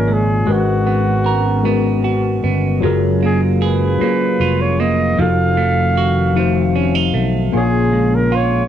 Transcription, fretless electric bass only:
0.00 0.44 G#1 medium
0.48 2.40 G#1 loud
2.44 2.79 G1 medium
2.83 3.97 F#1 loud
4.01 muted fretless electric bass stroke medium
4.40 5.14 F1 medium
5.18 7.10 F1 loud
7.14 7.49 B1 medium
7.54 8.67 A#1 medium

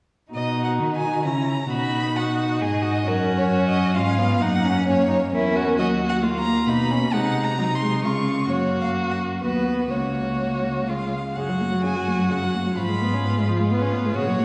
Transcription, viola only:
0.34 1.28 F#4 soft
1.27 1.47 E4 soft
1.47 1.55 E4 soft
1.70 3.04 D#4 soft
3.08 3.96 C#4 soft
3.96 4.20 C#4 soft
4.18 4.43 B3 soft
4.42 4.87 A#3 soft
4.87 5.32 A#3 soft
5.33 5.79 C#4 soft
5.78 6.24 F#3 soft
6.23 6.44 A#3 medium
6.44 7.15 A#3 soft
7.13 7.58 G#3 soft
7.59 7.67 F#3 soft
7.82 8.04 G#3 soft
8.05 8.49 G#3 soft
8.50 9.45 A#3 soft
9.43 9.91 B3 soft
9.91 10.91 A#3 soft
10.89 11.17 G#3 soft
11.37 11.50 C#3 soft
11.49 11.62 F#3 soft
11.60 11.73 A#3 soft
11.72 11.85 F#3 soft
11.83 11.97 C#3 soft
11.96 12.09 F#3 soft
12.07 12.20 A#3 soft
12.18 12.32 F#3 soft
12.30 12.44 C#3 soft
12.43 12.56 F#3 soft
12.55 12.68 A#3 soft
12.67 12.77 F#3 soft
12.77 12.90 F3 soft
12.89 13.03 G#3 soft
13.02 13.15 B3 soft
13.14 13.26 C#4 soft
13.25 13.38 B3 soft
13.37 13.49 G#3 soft
13.48 13.61 F3 soft
13.59 13.72 G#3 soft
13.71 13.83 B3 soft
13.81 13.94 C#4 soft
13.93 14.07 B3 soft
14.05 14.15 G#3 soft
14.15 14.28 C#3 soft
14.27 14.40 F#3 soft
14.38 14.45 A#3 soft

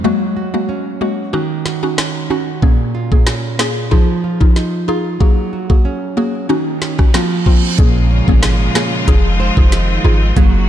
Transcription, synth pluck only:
0.04 0.50 G#3 medium
0.04 0.50 A#3 medium
0.04 0.50 F#4 loud
0.54 0.70 G#3 medium
0.54 0.70 A#3 medium
0.54 0.70 F#4 medium
1.01 1.19 G#3 medium
1.01 1.19 A#3 medium
1.01 1.19 F#4 medium
1.33 1.51 C#4 medium
1.33 1.51 D#4 medium
1.33 1.51 F#4 loud
1.83 1.99 C#4 medium
1.83 1.99 D#4 medium
1.83 1.99 F#4 medium
2.30 2.48 C#4 medium
2.30 2.48 D#4 medium
2.30 2.48 F#4 medium
2.62 3.08 A#3 medium
2.62 3.08 C#4 medium
2.62 3.08 G#4 loud
3.12 3.28 A#3 medium
3.12 3.28 C#4 medium
3.12 3.28 G#4 medium
3.59 3.77 A#3 medium
3.59 3.77 C#4 medium
3.59 3.77 G#4 medium
3.91 4.09 D#4 medium
3.91 4.09 F4 medium
3.91 4.09 G#4 loud
4.41 4.57 D#4 medium
4.41 4.57 F4 medium
4.41 4.57 G#4 medium
4.88 5.06 D#4 medium
4.88 5.06 F4 medium
4.88 5.06 G#4 medium
5.20 5.66 A#3 medium
5.20 5.66 F#4 medium
5.20 5.66 G#4 loud
5.70 5.86 A#3 medium
5.70 5.86 F#4 medium
5.70 5.86 G#4 medium
6.17 6.35 A#3 medium
6.17 6.35 F#4 medium
6.17 6.35 G#4 medium
6.49 6.67 C#4 medium
6.49 6.67 D#4 medium
6.49 6.67 F#4 loud
6.99 7.15 C#4 medium
6.99 7.15 D#4 medium
6.99 7.15 F#4 medium
7.14 7.44 A#3 medium
7.14 7.44 C4 medium
7.14 7.44 F4 loud
7.46 7.64 A#3 medium
7.46 7.64 C4 medium
7.46 7.64 F4 medium
7.79 8.24 A#3 medium
7.79 8.24 C#4 medium
7.79 8.24 G#4 loud
8.28 8.44 A#3 medium
8.28 8.44 C#4 medium
8.28 8.44 G#4 medium
8.76 8.93 A#3 medium
8.76 8.93 C#4 medium
8.76 8.93 G#4 medium
9.08 9.25 D#4 medium
9.08 9.25 F4 medium
9.08 9.26 G#4 loud
9.57 9.73 D#4 medium
9.57 9.73 F4 medium
9.57 9.73 G#4 medium
10.04 10.22 D#4 medium
10.04 10.22 F4 medium
10.04 10.22 G#4 medium
10.37 10.68 A#3 medium
10.37 10.68 F#4 medium
10.37 10.68 G#4 loud

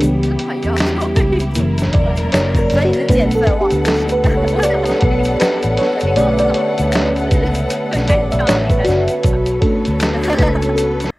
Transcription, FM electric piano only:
0.00 1.13 E3 medium
0.00 1.13 G3 soft
0.00 1.13 B3 medium
0.00 1.64 G4 medium
1.55 2.67 C#3 medium
1.55 2.67 E3 medium
1.55 2.67 A#3 medium
1.94 2.33 D5 medium
2.33 2.56 C#5 medium
2.59 2.85 A#4 medium
2.85 3.10 F#4 medium
3.09 6.13 A3 medium
3.09 6.13 B3 medium
3.09 6.13 D4 medium
3.09 3.21 B4 medium
3.35 3.61 A4 medium
3.61 3.87 G4 medium
3.87 3.98 A4 medium
4.12 4.24 B4 medium
4.37 4.64 C#5 medium
4.63 4.99 D5 medium
5.40 5.79 B4 medium
5.79 6.14 C#5 loud
6.16 7.28 D3 medium
6.16 7.28 A3 soft
6.16 7.28 C#4 medium
6.16 6.33 D5 loud
6.33 6.39 E5 medium
6.40 6.55 D5 loud
6.55 7.67 C#5 medium
8.09 8.33 D5 medium
8.32 8.48 E5 medium
8.48 8.69 C#5 medium
8.71 9.07 B4 medium
8.84 9.64 F#4 medium
9.61 11.11 A3 soft
9.61 11.11 C#4 medium
9.61 11.11 D4 soft
9.61 10.35 A4 medium
10.38 10.75 B4 medium
10.76 11.11 A4 medium

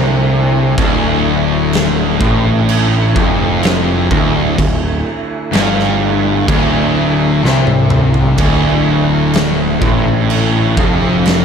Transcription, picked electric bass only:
0.00 0.74 C2 loud
0.78 2.17 D1 loud
2.21 3.12 A1 loud
3.16 4.07 F1 loud
4.11 4.55 D1 loud
4.58 5.03 D1 medium
5.54 6.45 G1 medium
6.48 7.40 D1 medium
7.44 8.36 C2 medium
8.38 9.78 D1 loud
9.81 10.73 A1 loud
10.77 11.44 F1 loud

